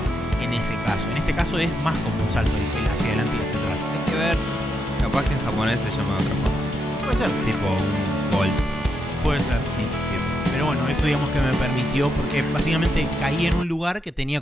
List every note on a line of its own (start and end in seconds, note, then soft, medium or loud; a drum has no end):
0.05 0.31 E1 loud
0.05 0.32 E2 medium
0.05 0.32 B2 medium
0.05 0.32 E3 medium
0.05 0.32 G#3 medium
0.05 0.27 B3 medium
0.05 0.33 B3 medium
0.05 0.27 E4 medium
0.05 2.17 E4 loud
0.05 0.27 G#4 medium
0.05 kick medium
0.05 closed hi-hat medium
0.09 0.33 E4 medium
0.31 0.83 A1 loud
0.31 0.58 A2 medium
0.31 0.59 E3 medium
0.31 0.60 A3 medium
0.31 1.18 C#4 medium
0.31 1.18 F#4 medium
0.31 1.18 A4 medium
0.31 kick loud
0.31 closed hi-hat medium
0.35 0.60 C#4 loud
0.35 0.60 E4 loud
0.59 0.85 A2 medium
0.59 0.86 E3 loud
0.59 0.86 A3 medium
0.59 0.87 C#4 medium
0.59 0.87 E4 loud
0.59 closed hi-hat medium
0.85 1.11 A1 medium
0.85 1.12 A2 medium
0.85 1.12 E3 medium
0.85 1.13 A3 medium
0.85 1.14 C#4 medium
0.85 1.14 E4 medium
0.85 snare loud
0.85 closed hi-hat medium
1.13 1.38 A1 medium
1.13 1.39 A2 loud
1.13 1.39 E3 loud
1.13 1.39 A3 loud
1.13 1.40 C#4 loud
1.13 1.41 E4 loud
1.13 closed hi-hat medium
1.39 1.65 D2 medium
1.39 1.65 A2 medium
1.39 1.65 E3 medium
1.39 1.66 A3 medium
1.39 1.66 C#4 loud
1.39 1.67 E4 medium
1.39 kick loud
1.39 closed hi-hat medium
1.65 1.92 D2 medium
1.65 1.92 A2 medium
1.65 1.92 E3 medium
1.65 1.93 A3 medium
1.65 2.08 C#4 medium
1.65 1.93 C#4 medium
1.65 1.94 E4 medium
1.65 2.09 F#4 medium
1.65 2.09 A4 medium
1.65 closed hi-hat medium
1.80 closed hi-hat medium
1.93 2.19 A1 medium
1.93 2.18 A2 medium
1.93 2.19 E3 loud
1.93 2.20 A3 loud
1.93 2.20 C#4 loud
1.93 2.21 E4 loud
1.93 snare medium
2.19 2.45 A1 medium
2.19 2.45 A2 medium
2.19 2.45 E3 medium
2.19 2.45 A3 medium
2.19 2.41 C#4 medium
2.19 2.46 C#4 medium
2.19 2.46 E4 medium
2.19 2.41 F#4 medium
2.19 2.41 A4 medium
2.19 mid tom medium
2.33 floor tom medium
2.45 2.68 D2 loud
2.45 3.78 D3 medium
2.45 3.25 D3 medium
2.45 3.78 F#3 loud
2.45 3.25 F#3 medium
2.45 2.78 A3 medium
2.45 4.31 A3 medium
2.45 3.79 A3 loud
2.45 3.29 A3 medium
2.45 2.78 D4 medium
2.45 4.31 D4 medium
2.45 3.77 D4 loud
2.45 3.26 D4 medium
2.45 4.31 F#4 medium
2.45 2.78 F#4 medium
2.45 4.31 A4 medium
2.45 2.78 A4 loud
2.45 kick loud
2.45 crash loud
2.49 3.25 F#4 medium
2.73 2.95 D2 medium
2.73 2.87 G#4 medium
2.73 ride medium
2.85 3.29 A3 medium
2.85 3.29 D4 medium
2.85 3.29 F#4 medium
2.85 3.03 F#4 medium
2.85 3.29 B4 medium
2.85 kick medium
2.99 3.42 D2 medium
2.99 3.13 E4 medium
2.99 snare loud
2.99 ride loud
3.14 3.29 F#4 medium
3.26 4.34 D3 medium
3.26 4.32 F#3 medium
3.26 4.35 A3 medium
3.26 4.32 D4 medium
3.26 3.42 E4 medium
3.26 4.32 F#4 loud
3.26 ride medium
3.39 4.25 A3 medium
3.39 4.25 D4 medium
3.39 3.53 D4 medium
3.39 4.25 F#4 medium
3.39 4.25 A4 medium
3.53 3.75 D2 medium
3.53 3.70 C#4 medium
3.53 ride loud
3.68 3.83 D4 medium
3.78 4.01 D2 medium
3.78 4.04 D3 medium
3.78 4.04 F#3 medium
3.78 4.06 A3 medium
3.78 4.07 C#4 medium
3.78 4.04 D4 medium
3.78 ride medium
4.05 4.28 D2 medium
4.05 4.31 D3 medium
4.05 4.31 F#3 medium
4.05 4.33 A3 medium
4.05 5.11 C#4 loud
4.05 4.32 D4 medium
4.05 snare loud
4.05 ride loud
4.32 4.55 C#2 medium
4.32 5.63 C#3 loud
4.32 5.12 C#3 medium
4.32 5.64 E3 medium
4.32 5.12 E3 medium
4.32 4.86 A3 medium
4.32 5.66 A3 loud
4.32 6.45 A3 medium
4.32 5.15 A3 loud
4.32 4.86 C#4 medium
4.32 6.44 C#4 medium
4.32 4.86 E4 medium
4.32 5.65 E4 loud
4.32 6.45 E4 medium
4.32 4.86 A4 loud
4.32 6.45 C#5 medium
4.32 kick loud
4.32 crash loud
4.37 5.13 C#4 loud
4.37 5.14 E4 loud
4.60 4.81 C#2 loud
4.87 5.08 C#2 medium
4.87 ride medium
4.98 5.42 A3 medium
4.98 5.42 C#4 medium
4.98 5.42 E4 medium
4.98 5.42 G#4 loud
4.98 kick medium
5.13 5.35 C#2 medium
5.13 6.45 C#3 medium
5.13 6.45 E3 medium
5.13 6.46 A3 medium
5.13 6.46 C#4 medium
5.13 6.47 E4 medium
5.13 snare loud
5.13 ride loud
5.26 kick loud
5.40 5.62 C#2 medium
5.40 ride medium
5.52 6.38 A3 medium
5.52 6.38 C#4 medium
5.52 6.38 E4 medium
5.52 6.38 F#4 loud
5.52 snare soft
5.65 5.88 C#2 medium
5.65 5.91 C#3 medium
5.65 5.91 E3 loud
5.65 5.92 A3 medium
5.65 5.90 E4 medium
5.65 ride loud
5.91 6.14 C#2 medium
5.91 6.45 C#3 medium
5.91 6.45 E3 medium
5.91 6.45 A3 medium
5.91 6.44 E4 medium
5.91 ride medium
6.19 6.46 C#2 medium
6.19 snare loud
6.19 ride loud
6.45 6.67 D2 medium
6.45 7.77 D3 loud
6.45 7.25 D3 medium
6.45 7.78 F#3 medium
6.45 7.25 F#3 loud
6.45 6.99 A3 loud
6.45 7.78 A3 loud
6.45 8.84 A3 medium
6.45 7.26 A3 medium
6.45 6.99 D4 loud
6.45 7.78 D4 loud
6.45 8.84 D4 medium
6.45 6.99 F#4 medium
6.45 8.85 F#4 medium
6.45 6.99 A4 loud
6.45 8.85 A4 medium
6.45 kick loud
6.45 ride medium
6.49 7.26 D4 loud
6.49 7.27 F#4 loud
6.72 6.94 D2 loud
6.72 ride loud
7.00 7.21 D2 medium
7.00 7.14 G#4 loud
7.00 ride medium
7.12 7.55 A3 medium
7.12 7.55 D4 medium
7.12 7.55 F#4 medium
7.12 7.30 F#4 medium
7.12 7.56 A4 loud
7.12 kick medium
7.26 7.68 D2 medium
7.26 8.58 D3 medium
7.26 8.58 F#3 medium
7.26 8.59 A3 medium
7.26 8.60 D4 medium
7.26 7.43 E4 medium
7.26 snare loud
7.26 ride loud
7.31 8.60 F#4 medium
7.41 7.57 F#4 medium
7.52 7.70 E4 medium
7.52 ride medium
7.66 8.51 A3 medium
7.66 8.51 D4 medium
7.66 7.82 D4 medium
7.66 8.51 F#4 medium
7.66 8.51 A4 medium
7.78 8.01 D2 loud
7.78 8.04 D3 medium
7.78 8.04 F#3 medium
7.78 8.05 A3 loud
7.78 7.93 C#4 medium
7.78 8.04 D4 loud
7.78 ride loud
7.94 8.10 D4 medium
8.05 8.27 D2 medium
8.05 8.58 D3 medium
8.05 8.58 F#3 medium
8.05 8.58 A3 medium
8.05 8.33 C#4 medium
8.05 8.57 D4 loud
8.05 ride medium
8.32 8.54 D2 medium
8.32 9.37 D4 loud
8.32 snare loud
8.32 ride loud
8.58 8.80 D2 loud
8.58 kick medium
8.58 ride medium
8.84 9.06 E1 loud
8.84 9.64 E2 medium
8.84 9.64 B2 medium
8.84 10.16 E3 loud
8.84 9.65 E3 medium
8.84 10.17 G#3 loud
8.84 9.18 G#3 medium
8.84 10.97 G#3 medium
8.84 9.65 G#3 medium
8.84 9.18 B3 medium
8.84 10.17 B3 loud
8.84 10.97 B3 medium
8.84 9.18 E4 medium
8.84 10.17 E4 loud
8.84 10.97 E4 medium
8.84 9.64 E4 loud
8.84 9.18 G#4 medium
8.84 10.97 G#4 medium
8.84 kick loud
8.84 ride loud
8.88 9.65 B3 loud
8.88 9.64 G#4 loud
9.11 9.33 E1 medium
9.11 ride medium
9.25 9.68 G#3 loud
9.25 9.68 B3 medium
9.25 9.68 E4 medium
9.25 9.68 G#4 loud
9.25 kick medium
9.39 9.60 E1 medium
9.39 snare loud
9.39 ride loud
9.52 kick medium
9.65 9.86 E1 medium
9.65 10.99 E2 medium
9.65 10.98 B2 medium
9.65 10.98 E3 medium
9.65 10.98 G#3 medium
9.65 10.97 B3 medium
9.65 10.97 E4 medium
9.65 10.97 G#4 medium
9.65 ride medium
9.78 10.64 G#3 medium
9.78 10.64 B3 medium
9.78 10.64 E4 medium
9.78 10.64 B4 medium
9.91 10.13 E1 medium
9.91 10.70 E4 loud
9.91 ride loud
10.18 10.40 E1 loud
10.18 10.43 E3 medium
10.18 10.44 G#3 medium
10.18 10.44 B3 medium
10.18 10.43 E4 medium
10.18 ride medium
10.44 10.66 E1 medium
10.44 10.96 E3 medium
10.44 10.97 G#3 medium
10.44 10.97 B3 medium
10.44 10.97 E4 medium
10.44 snare loud
10.44 ride loud
10.72 10.93 E2 medium
10.72 10.90 C#4 medium
10.72 ride medium
10.88 11.17 B3 loud
10.97 11.20 D2 loud
10.97 12.29 D3 loud
10.97 11.77 D3 medium
10.97 12.30 F#3 loud
10.97 11.77 F#3 loud
10.97 11.30 A3 medium
10.97 12.31 A3 loud
10.97 12.82 A3 medium
10.97 11.81 A3 medium
10.97 11.30 D4 medium
10.97 12.29 D4 loud
10.97 12.83 D4 medium
10.97 11.30 F#4 medium
10.97 12.83 F#4 medium
10.97 11.30 A4 medium
10.97 kick loud
10.97 crash loud
11.02 11.78 D4 loud
11.02 11.77 F#4 medium
11.16 11.29 C#4 medium
11.25 11.46 D2 medium
11.25 11.52 D4 medium
11.25 ride medium
11.38 11.81 A3 medium
11.38 11.81 D4 medium
11.38 11.81 F#4 medium
11.38 11.81 G#4 medium
11.38 kick medium
11.51 11.93 D2 medium
11.51 12.04 D4 loud
11.51 snare loud
11.51 ride medium
11.79 12.84 D3 medium
11.79 12.83 F#3 medium
11.79 12.86 A3 medium
11.79 12.84 D4 medium
11.79 12.83 F#4 medium
11.79 ride medium
11.92 12.77 A3 medium
11.92 12.77 D4 medium
11.92 12.77 F#4 medium
11.92 12.77 A4 medium
11.92 snare soft
12.04 12.25 D2 medium
12.04 ride loud
12.31 12.53 D2 medium
12.31 12.56 D3 medium
12.31 12.57 F#3 medium
12.31 12.58 A3 loud
12.31 12.56 D4 medium
12.31 ride medium
12.57 12.87 D2 medium
12.57 12.83 D3 medium
12.57 12.83 F#3 medium
12.57 12.84 A3 medium
12.57 12.84 D4 medium
12.57 snare loud
12.57 ride loud
12.83 13.06 C#2 medium
12.83 13.63 C#3 medium
12.83 13.62 C#3 medium
12.83 13.63 E3 loud
12.83 13.63 E3 medium
12.83 13.63 A3 medium
12.83 13.38 A3 loud
12.83 13.63 A3 loud
12.83 13.63 A3 medium
12.83 13.63 C#4 medium
12.83 13.38 C#4 loud
12.83 13.63 C#4 loud
12.83 13.63 E4 medium
12.83 13.38 E4 loud
12.83 13.63 E4 loud
12.83 13.63 A4 medium
12.83 13.38 A4 loud
12.83 kick loud
12.83 ride medium
12.87 13.63 E4 loud
13.12 13.32 C#2 loud
13.12 ride loud
13.38 13.59 C#2 medium
13.38 ride medium
13.51 13.63 A3 medium
13.51 13.63 C#4 medium
13.51 13.63 E4 medium
13.51 13.63 B4 medium
13.51 kick medium